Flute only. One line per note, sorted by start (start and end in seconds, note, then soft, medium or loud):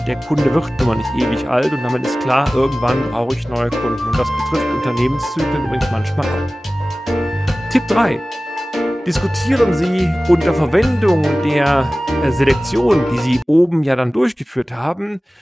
0.00 0.66 F5 medium
0.65 0.83 A5 medium
0.81 1.22 A#5 loud
1.23 1.32 A#5 medium
1.64 2.02 A5 loud
2.07 2.50 A#5 medium
2.48 3.15 C6 medium
3.69 3.75 C#6 medium
3.73 3.98 D6 loud
3.98 4.16 D6 loud
4.15 4.56 C6 loud
4.57 5.36 C6 loud
5.40 5.67 A#5 medium
5.65 6.25 G5 medium
6.24 6.49 A5 medium
6.50 6.64 A5 medium
6.65 7.09 A#5 loud
7.07 7.49 A5 loud
7.49 7.92 A5 loud
7.91 8.18 A#5 medium
8.16 8.84 A5 loud
9.16 9.53 A5 medium
9.52 9.59 E5 medium
9.58 10.70 F5 medium
10.68 10.83 A5 medium
10.83 11.27 A5 medium
11.25 12.90 A#5 loud
12.89 12.94 D6 medium
12.93 13.20 C6 medium
13.19 13.36 A#5 medium
13.35 13.42 A5 medium